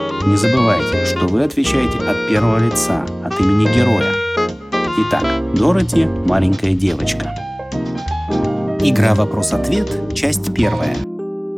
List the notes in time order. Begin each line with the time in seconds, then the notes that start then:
Already playing: F2 D#3 G#3 C#4 G4 A#4
0.09 F4, ride
0.20 G2 G#4, hi-hat pedal, ride
0.44 C5
0.56 G#2 F3 A#3 D#4 G#4 C5 C#5, ride
0.69 snare
0.79 A#4, snare
0.92 F2 G#3 C#4 G4 C5 D#5, ride
1.16 F4
1.28 D#2, hi-hat pedal, ride
1.51 muted upright bass stroke, ride
1.63 C2 F3 G#3 A#3 D#4 G4 A#4, ride
1.77 A#1
1.87 G#1, kick
1.98 F2 F3 A#3 D#4 G#4 A#4 C5, ride
2.21 muted upright bass stroke
2.35 A#1 G#4, hi-hat pedal, ride
2.59 ride
2.70 C#2 F3 A#3 D#4 G4 G#4 C5, snare, ride
2.94 kick
3.05 F2, ride
3.30 G#4, snare
3.40 D#2, hi-hat pedal, ride
3.64 F3 A#3 D#4 G#4 C5, ride
3.76 G2, hi-hat pedal, ride
4.01 A#4, snare
4.13 F2, ride
4.36 F3 A#3 D#4 G#4 C5
4.48 C#2, hi-hat pedal, ride
4.72 F3 A#3 D#4 G4 G#4 C5, snare, ride
4.84 D#2 F4, ride
5.20 C2 A#3 C#4 E4 G4 C5, ride
5.24 E4
5.56 A#1, snare, hi-hat pedal, ride
5.80 kick, ride
5.92 F#1 A#3 C#4 E4 G4 C5
6.16 kick
6.28 F1 C3 F3 A#3 D#4, ride
6.52 muted upright bass stroke, snare
6.64 G1, hi-hat pedal, ride
6.87 snare, ride
6.99 G#1 C3 F3 A#3 D#4, ride
7.04 D#5
7.23 F5, ride
7.36 C2 G5, ride
7.59 C5
7.71 D2 C3 F3 A#3 D#4 D#5, hi-hat pedal, ride
7.85 snare
7.95 G5, snare
8.06 D#2 G5, hi-hat pedal, ride
8.11 G#5
8.31 C3 F3 A#3 D#4 G5, snare, ride
8.42 G#2 C3 F3 A#3 D#4, ride
8.47 F5
8.68 D#5
8.79 G2 D#3 G#3 D4 G4 D5, hi-hat pedal, ride
9.03 C5, snare, ride
9.15 D#2 A#4, ride
9.40 D#5
9.51 C2 C3 F3 A#3 D#4 D5, ride
9.74 A#4, snare, ride
9.87 G#1 D#3 G#3 D4 G4, snare, ride
10.10 kick, ride
10.22 G1, floor tom, hi-hat pedal
10.35 mid tom
10.47 mid tom
10.59 A#1, kick, crash
10.63 A#5
10.82 C3 F3 A#3 D4, snare
10.94 C2, snare, hi-hat pedal, ride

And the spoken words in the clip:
Не забывайте, что вы отвечаете от первого лица, от имени героя. Итак, Дороти– маленькая девочка. Игра «Вопрос-ответ», часть первая.